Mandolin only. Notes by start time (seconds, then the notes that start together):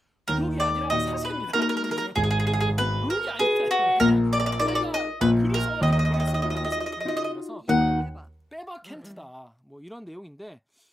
0.28 A#4
0.60 D5
0.90 D#5
1.25 B4
1.53 A#4
1.62 A#4
1.69 A#4
1.77 A#4
1.84 A#4
1.91 A#4
1.98 A#4
2.16 G#4
2.24 G#4
2.31 G#4
2.40 G#4
2.47 G#4
2.53 G#4
2.61 G#4
2.78 B4
3.10 A#4
3.39 G#4
3.71 F#4
4.00 A#4
4.33 D5
4.40 D5
4.46 D5
4.52 D5
4.60 D5
4.68 D5
4.75 D5
4.94 D#5
5.21 B4
5.54 A#4
5.83 D#5
5.93 D#5
5.99 D#5
6.05 D#5
6.14 D#5
6.20 D#5
6.28 D#5
6.34 D#5
6.42 D#5
6.50 D#5
6.57 D#5
6.65 D#5
6.72 D#5
6.80 D#5
6.86 D#5
6.92 D#5
7.00 D#5
7.08 D#5
7.17 D#5
7.24 D#5
7.69 F#5